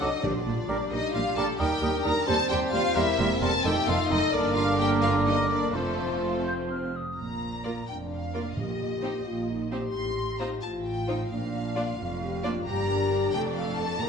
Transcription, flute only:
0.01 0.12 D6 medium
0.68 0.79 D6 medium
1.37 1.47 D6 medium
1.60 1.66 D#6 medium
1.83 1.89 D#6 medium
2.05 2.11 D#6 medium
2.28 2.34 C6 medium
2.51 2.57 C6 medium
2.73 2.79 C6 medium
2.96 3.02 C6 medium
3.19 3.25 C6 medium
3.42 3.48 C6 medium
3.64 3.70 C6 medium
3.88 3.94 C6 medium
4.11 4.17 C6 medium
4.34 5.77 D6 medium
5.76 6.43 C6 medium
6.47 6.53 G6 medium
6.71 6.98 F6 medium
6.96 7.19 D#6 medium

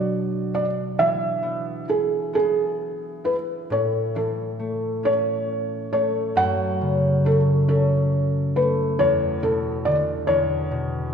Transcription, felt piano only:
0.00 0.53 D5 medium
0.55 0.65 D5 medium
0.99 1.84 E5 medium
1.89 2.34 G#4 medium
2.35 3.27 G#4 medium
3.25 3.35 B4 medium
3.72 4.17 C#5 medium
4.16 5.07 A4 medium
5.05 5.89 C#5 medium
5.93 6.38 C#5 medium
6.37 7.28 F#5 loud
7.26 7.36 A4 medium
7.69 8.59 A4 medium
8.56 9.01 B4 medium
8.99 9.40 C#5 medium
9.43 9.87 A4 medium
9.85 9.95 D5 medium
10.27 11.10 C#5 medium

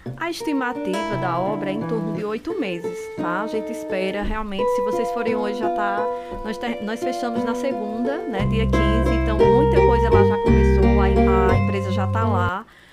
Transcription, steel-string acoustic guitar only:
0.06 0.68 C3 medium
0.40 2.10 A#4 soft
0.75 0.93 D4 soft
0.93 2.14 E4 soft
1.11 1.45 C3 medium
1.46 1.80 D3 medium
1.81 2.15 E3 medium
2.15 2.77 F3 medium
2.50 2.83 A4 medium
2.84 3.53 A4 medium
3.18 3.80 F3 medium
3.18 4.18 D#4 medium
3.54 3.88 A4 medium
3.90 4.19 A4 medium
4.23 4.85 G2 medium
4.59 5.96 B4 medium
4.93 5.61 F4 medium
5.27 5.89 G2 medium
5.27 7.35 B3 medium
5.63 7.00 F4 medium
5.97 6.66 B4 medium
6.31 6.94 G2 medium
6.67 8.04 D5 soft
7.02 7.70 F4 medium
7.35 7.98 G2 medium
7.35 8.35 B3 medium
7.71 8.38 F4 medium
8.05 8.38 A4 medium
8.38 9.01 C3 medium
8.38 8.72 E4 medium
8.38 8.72 C5 medium
8.73 9.04 E4 medium
8.73 9.05 C5 medium
9.06 9.42 E4 medium
9.06 9.38 C5 medium
9.39 9.47 G4 medium
9.39 9.75 A#4 medium
9.43 10.06 C3 medium
9.76 9.83 G4 medium
9.76 10.10 A#4 medium
10.12 10.18 G4 medium
10.12 10.47 A#4 medium
10.46 11.10 C3 medium
10.46 10.81 A#3 medium
10.46 10.81 G4 medium
10.82 11.15 A#3 medium
10.82 11.16 G4 medium
11.16 11.51 A#3 medium
11.16 11.48 G4 medium
11.49 12.14 C3 medium
11.49 12.49 C5 medium
12.22 12.49 A#3 soft

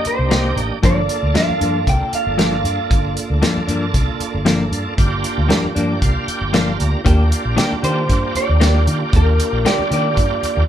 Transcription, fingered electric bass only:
0.06 muted fingered electric bass stroke soft
0.19 0.55 C2 medium
0.56 0.70 A1 medium
0.84 1.08 G1 medium
1.23 1.34 D2 medium
1.49 muted fingered electric bass stroke soft
1.61 1.85 G2 medium
1.87 2.00 C2 medium
2.13 muted fingered electric bass stroke soft
2.27 2.62 G1 medium
2.64 2.77 G2 medium
2.90 3.15 G1 medium
3.30 3.42 D2 medium
3.57 muted fingered electric bass stroke soft
3.68 3.93 G2 medium
3.94 4.08 C2 medium
4.20 muted fingered electric bass stroke soft
4.34 4.70 G1 medium
4.71 4.85 G2 medium
4.98 5.22 G1 medium
5.38 5.49 D2 medium
5.64 muted fingered electric bass stroke soft
5.76 6.00 G2 medium
6.02 6.15 C2 medium
6.28 muted fingered electric bass stroke soft
6.41 6.77 G1 medium
6.80 6.93 D2 medium
7.06 7.30 D#2 medium
7.45 7.57 A#1 medium
7.72 muted fingered electric bass stroke soft
7.83 8.08 D#3 medium
8.10 8.23 G2 medium
8.35 muted fingered electric bass stroke soft
8.49 8.85 D#2 medium
8.87 9.00 D#3 medium
9.13 9.38 D#2 medium
9.53 9.64 A#1 medium
9.79 muted fingered electric bass stroke soft
9.91 10.15 D#3 medium
10.17 10.30 G2 medium
10.43 muted fingered electric bass stroke soft
10.57 10.68 D#2 medium

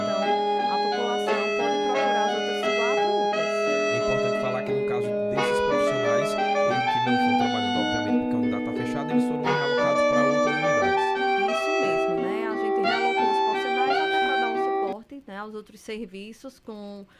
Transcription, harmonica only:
0.00 0.25 E5 medium
0.24 0.57 G#5 loud
0.59 0.95 G#5 loud
0.93 1.26 F#5 medium
1.28 1.36 A4 medium
1.28 1.34 C#5 medium
1.28 1.63 E5 medium
1.62 1.95 G#5 medium
1.95 2.01 C#5 medium
1.95 2.02 E5 medium
1.95 2.30 G#5 loud
2.29 2.62 F#5 medium
2.63 3.00 E5 medium
2.98 3.31 G#5 medium
3.33 4.65 E5 loud
5.38 5.45 F#4 medium
5.38 5.45 G#4 medium
5.38 5.73 B4 medium
5.71 5.90 D5 medium
5.88 6.07 E5 medium
6.06 6.21 D5 medium
6.21 6.37 E5 medium
6.38 6.54 G5 medium
6.55 6.70 D5 medium
6.71 6.91 G5 loud
6.89 7.05 A5 medium
7.07 7.42 G5 medium
7.41 8.07 F#5 loud
9.46 9.53 F#4 medium
9.46 9.53 G#4 medium
9.46 9.81 B4 medium
9.79 9.94 D5 medium
9.95 10.11 D5 medium
10.13 10.28 D5 medium
10.31 10.46 D5 medium
10.47 10.66 G5 medium
10.65 10.80 D5 medium
10.82 10.96 G5 medium
10.97 11.13 A5 medium
11.15 11.47 G5 medium
11.48 12.14 E5 loud
12.86 13.21 G5 loud
13.19 13.51 A5 loud
13.54 13.86 G5 medium
13.90 14.53 G5 loud

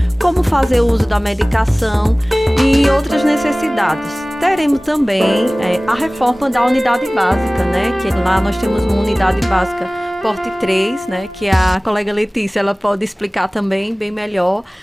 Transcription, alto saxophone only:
2.32 2.81 A4 loud
2.85 2.97 G4 loud
3.11 3.92 F4 loud
3.90 4.69 D4 medium
6.53 7.07 C5 loud
7.06 7.34 A4 loud
7.32 8.10 G4 loud
8.11 8.65 F4 medium
8.64 9.18 A4 loud
9.16 9.42 G4 medium
9.43 9.81 F4 medium
9.84 10.23 F4 medium
10.21 10.36 G4 medium
10.37 11.22 F4 medium

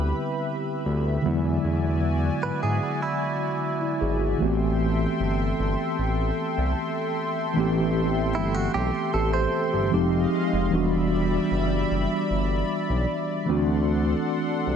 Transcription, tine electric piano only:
0.00 1.19 D3 medium
0.00 1.20 G3 medium
0.00 1.21 B3 medium
0.00 1.21 C4 medium
0.00 1.22 E4 medium
1.22 4.35 D3 medium
1.22 4.36 F#3 medium
1.22 4.36 G#3 medium
1.26 4.37 B3 medium
1.26 3.20 E4 medium
3.82 4.00 E4 medium
4.01 4.20 G#4 medium
4.21 4.58 F#4 medium
4.38 7.51 E3 medium
4.38 7.52 A3 medium
4.38 7.52 B3 medium
4.42 7.53 C4 medium
4.42 7.54 G4 medium
7.53 9.09 E3 medium
7.53 9.10 A3 medium
7.53 9.11 B3 medium
7.58 9.12 C4 medium
7.58 9.13 G4 medium
9.14 9.33 G4 medium
9.34 9.71 A4 medium
9.73 9.93 G4 medium
9.91 10.71 F3 medium
9.91 10.71 G#3 medium
9.91 10.72 C4 medium
9.91 10.72 D#4 medium
9.91 10.72 G4 medium
10.69 13.43 E3 medium
10.69 13.43 G3 medium
10.69 13.44 B3 medium
10.73 13.45 D4 medium
10.73 13.46 F#4 medium
13.45 14.75 E3 medium
13.45 14.75 A3 medium
13.45 14.75 C4 medium
13.50 14.75 D4 medium
13.50 14.75 F#4 medium

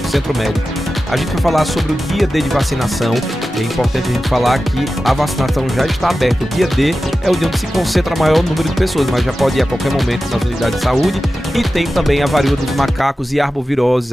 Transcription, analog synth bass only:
0.04 0.10 F#1 medium
0.24 0.30 B1 medium
0.35 0.41 B1 loud
0.45 0.51 B1 medium
0.66 0.71 E1 medium
0.76 0.82 E1 loud
0.86 0.92 E1 medium
1.07 1.13 F#1 medium
1.17 1.23 F#1 loud
1.27 1.33 F#1 medium
1.48 1.54 E1 medium
1.58 1.64 E1 loud
1.68 1.74 E1 medium
1.89 1.95 E1 medium
1.99 2.05 E1 loud
2.09 2.15 E1 medium
2.30 2.36 E1 medium
2.40 2.46 E1 loud
2.50 2.56 E1 medium
2.71 2.77 E1 medium
2.81 2.87 E2 loud
2.92 2.97 E1 medium
3.94 4.00 F#1 medium
4.05 4.11 F#1 loud
4.15 4.21 F#1 medium
4.35 4.41 A1 medium
4.46 4.52 A1 loud
4.56 4.62 A1 medium
4.77 4.82 F#1 medium
4.87 4.93 F#1 loud
4.97 5.03 F#1 medium
5.18 5.24 F#1 medium
5.28 5.34 F#1 loud
5.38 5.44 F#1 loud
5.59 5.65 F#1 medium
5.69 5.75 F#1 loud
5.79 5.85 F#1 medium
6.00 6.06 F#1 medium
6.10 6.16 F#2 loud
6.20 6.26 F#1 medium
6.41 6.47 F#1 medium
6.51 6.57 A1 loud
6.61 6.67 A1 medium
6.82 6.88 E1 medium
6.92 6.98 E1 loud
7.03 7.08 E1 loud
7.23 7.29 F#1 medium
7.33 7.39 F#1 loud
7.44 7.50 F#1 medium
7.64 7.70 A1 medium
7.75 7.80 A1 loud
7.85 7.91 A1 medium
8.05 8.11 F#1 medium
8.16 8.21 F#1 loud
8.26 8.32 F#1 medium
8.46 8.52 F#1 medium
8.57 8.63 F#1 loud
8.67 8.73 F#1 medium
8.87 8.93 F#1 medium
8.98 9.04 F#1 loud
9.08 9.14 F#1 medium
9.29 9.34 F#1 medium
9.39 9.45 F#2 loud
9.49 9.55 F#1 medium
9.70 9.76 F#1 medium
9.80 9.86 F#1 loud
9.90 9.96 F#1 medium
10.11 10.17 C#2 medium
10.21 10.27 G1 loud
10.31 10.37 C#2 loud
10.52 10.58 E1 medium
10.62 10.68 E1 loud
10.72 10.78 E1 medium
10.93 10.99 F#1 medium
11.03 11.09 F#1 loud
11.14 11.19 F#1 medium
11.34 11.40 E1 medium
11.44 11.50 E1 loud
11.55 11.61 E1 medium
11.75 11.81 E1 medium
11.85 11.91 E1 loud
11.96 12.02 E1 loud
12.16 12.22 E1 medium
12.27 12.32 E1 loud
12.37 12.43 E1 medium
12.57 12.63 E1 medium
12.68 12.73 E2 loud
12.78 12.84 E1 medium

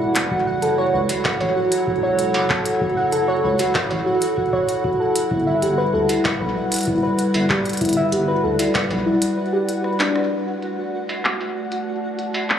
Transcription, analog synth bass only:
0.16 0.27 E1 loud
0.31 0.54 F#1 loud
0.62 0.86 F#1 medium
0.94 1.05 C#2 medium
1.41 1.52 A1 medium
1.87 2.36 E1 loud
2.34 2.46 F#1 medium
2.81 3.04 F#1 loud
3.13 3.36 F#1 loud
3.44 3.55 C#2 medium
3.91 4.02 A1 medium
5.31 5.54 G1 loud
5.63 5.86 G1 medium
5.94 6.05 D2 medium
6.41 6.52 B1 medium
6.87 6.99 G1 loud
7.34 7.46 G1 medium
7.81 8.04 G1 loud
8.12 8.36 G1 medium
8.44 8.55 D2 medium
8.91 9.02 B1 medium

